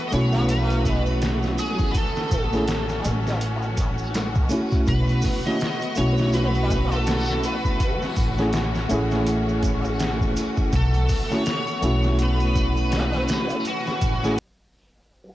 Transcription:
Already playing: E3 A3 B3 F#4
0.08 A3 D#5, maracas
0.12 B1 C#4 E4 F#4 C#5, closed hi-hat
0.32 snare, maracas
0.49 B4, closed hi-hat, maracas
0.70 closed hi-hat, maracas
0.85 kick, closed hi-hat, maracas
1.06 triangle, maracas
1.22 snare, closed hi-hat, maracas
1.43 snare, maracas
1.58 G#4, closed hi-hat, maracas
1.79 kick, maracas
1.91 B4, kick, closed hi-hat, maracas
1.95 C#4 F#4 A4
2.16 snare, maracas
2.31 A1, kick, closed hi-hat, maracas
2.53 A3 C#4 E4 G#4, snare, maracas
2.68 snare, closed hi-hat, maracas
2.89 snare, maracas
3.04 A1, closed hi-hat, maracas
3.27 snare, maracas
3.40 closed hi-hat, maracas
3.62 maracas
3.77 kick, closed hi-hat, maracas
3.98 maracas
4.14 snare, closed hi-hat, maracas
4.35 kick, maracas
4.49 A3 C#4 E4, closed hi-hat, triangle, maracas
4.54 F#4
4.71 kick, maracas
4.86 B1 E3 A3 B3 B4, kick, closed hi-hat, maracas
5.07 closed hi-hat, maracas
5.22 kick, open hi-hat, maracas
5.43 A3 C#4 E4 D#5, snare, maracas
5.48 F#4
5.60 snare, closed hi-hat, maracas
5.81 closed hi-hat, maracas
5.95 B1 A3 C#4 E4 C#5, closed hi-hat, maracas
6.01 F#4
6.18 snare, maracas
6.33 B4, closed hi-hat, maracas
6.55 closed hi-hat, maracas
6.70 kick, closed hi-hat, maracas
6.92 A4, triangle, maracas
7.07 snare, closed hi-hat, maracas
7.27 snare, maracas
7.43 B4, closed hi-hat, maracas
7.65 kick, maracas
7.80 A3 C#4, kick, closed hi-hat, maracas
8.02 snare, maracas
8.16 A1, kick, closed hi-hat, maracas
8.38 A3 C#4 E4 G#4, snare, maracas
8.53 snare, closed hi-hat, maracas
8.75 snare, maracas
8.89 A1 A3 C#4 E4, closed hi-hat, maracas
8.93 G#4
9.11 snare, maracas
9.26 closed hi-hat, maracas
9.49 maracas
9.63 kick, closed hi-hat, maracas
9.85 maracas
10.00 snare, closed hi-hat, maracas
10.21 kick, maracas
10.36 closed hi-hat, triangle, maracas
10.57 kick, maracas
10.72 B1 B3 A4, kick, closed hi-hat, maracas
10.94 closed hi-hat, maracas
11.09 kick, open hi-hat, maracas
11.31 A3 C#4 E4 F#4 C#5, snare, maracas
11.46 snare, closed hi-hat, maracas
11.67 closed hi-hat, maracas
11.82 B1 A3 C#4 E4, closed hi-hat, maracas
11.86 F#4
12.03 snare, maracas
12.19 closed hi-hat, maracas
12.23 B4
12.40 closed hi-hat, maracas
12.55 kick, closed hi-hat, maracas
12.77 triangle, maracas
12.92 snare, closed hi-hat, maracas
13.13 snare, maracas
13.28 snare, closed hi-hat, maracas
13.49 closed hi-hat, maracas
13.65 E3 C#4 F#4, closed hi-hat, maracas
13.87 snare, maracas
14.01 A1, kick, closed hi-hat, maracas
14.23 A3 C#4 E4 G#4, snare, maracas

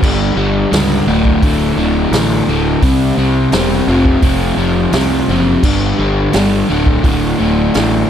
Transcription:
0.02 G1 G2 D3 G3, kick, crash
0.36 G1 G2 D3 G3
0.71 C#2 G2 D3 G3, snare, open hi-hat
1.07 D1 D2 A2 D3
1.25 kick
1.42 D1 D2 A2 D3, kick, open hi-hat
1.76 D1 D2 A2 D3
2.12 A1 D2 A2 D3, snare, open hi-hat
2.47 D1 D2 A2 D3
2.82 C2 C3 G3 C4, kick, open hi-hat
3.17 C2 C3 G3 C4
3.52 E1 C3 G3 C4, snare, open hi-hat
3.87 F1 F2 C3 F3
4.05 kick
4.22 F1 F2 C3 F3, kick, open hi-hat
4.57 F1 F2 C3 F3
4.93 C2 F2 C3 F3, snare, open hi-hat
5.28 F#1 F2 C3 F3
5.63 G1 G2 D3 G3, kick, crash
5.98 G1 G2 D3 G3
6.33 G1 G2 D3 G3, snare, open hi-hat
6.69 D1 D2 A2 D3
6.86 kick
7.03 D1 D2 A2 D3, kick, open hi-hat
7.40 D1 D2 A2 D3
7.74 A1 D2 A2 D3, snare, open hi-hat

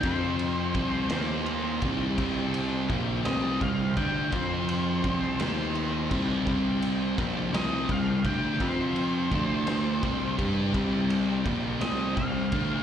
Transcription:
Already playing: C4
0.03 F2 F3 C4 F4 C5 F5 C6, kick, ride
0.39 ride
0.74 C2 C3 G3 C4 G4 C5 G5, kick, ride
1.09 D#2 D#3 A#3 D#4 A#5, snare, ride
1.46 ride
1.82 C2 C3 G3 C4 G4 G5, kick, ride
2.18 C2 C3 G3 C4, kick, ride
2.54 ride
2.89 A#1 A#2 F3 A#3, kick, ride
3.25 C2 C3 G3 C4 D#5, snare, ride
3.61 C2 C3 G3 F5, kick, ride
3.97 D2 D3 A3 D4 G5, kick, ride
4.32 F2 F3 C4 F4 C5 F5 C6, kick, ride
4.69 ride
5.03 C2 C3 G3 C4 G4 C5 G5, kick, ride
5.40 D#2 D#3 A#3 D#4 A#5, snare, ride
5.75 ride
6.10 C2 C3 G3 C4 G4 G5, kick, crash
6.46 C2 C3 G3 C4, kick
6.82 ride
7.18 A#1 A#2 F3 A#3, kick, ride
7.53 C2 C3 G3 C4 D#5, snare, ride
7.89 C2 C3 G3 F5, kick, ride
8.24 D2 D3 A3 D4 G5, kick, ride
8.59 F2 F3 C4 F4 C5 F5 C6, kick, ride
8.96 ride
9.31 D2 D3 A3 D4 D5 A5, kick, ride
9.67 snare, ride
10.03 C2 C3 G3 C4 G4 C5 G5, kick, ride
10.38 G2 G3 D4 G4, kick, ride
10.73 C2 C3 G3 C4, kick, ride
11.10 ride
11.45 A#1 A#2 F3 A#3, kick, ride
11.81 C2 C3 G3 C4 D#5, snare, ride
12.16 C2 C3 G3 F5, kick, ride
12.52 D2 D3 A3 D4, kick, ride

